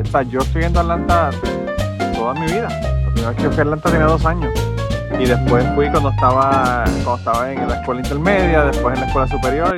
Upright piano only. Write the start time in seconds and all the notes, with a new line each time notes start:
Already playing: G#4
0.95 G#3 C4 D4 F4
1.14 D5
1.33 B4
1.42 G3 A#3 C4 F4
1.47 C5
1.67 D5
1.80 D#5
2.00 G3 A#3 C4 F4 F5
2.15 G5
2.36 A5
2.51 F5
2.70 E5
2.84 D#5
3.38 F#3 A3 C4 D#4
3.86 F#3 A3 C4 D#4
4.42 A4
4.57 A#4
4.78 C#5
4.93 D5
5.10 F3 G3 C4 D4 D#5
5.29 F5
5.46 F3 G#3 B3 D4 F#5
5.65 F5
5.84 F#5
5.99 G#5
6.18 A#5
6.33 B5
6.50 F3 G#3 B3 D4 G#5
6.84 F#2 F3 G#3 A#3 C#4
7.56 F3 G#3 A#3 C#4 F#5
7.73 F5
8.25 F3 A#3 D4 F4 F#5
8.38 F3 A#3 D4 D#4
8.43 G5
8.63 A#4
8.77 D5
8.97 G5
9.11 A5
9.31 G5
9.45 F5
9.63 F3 A3 C4 D4 D#5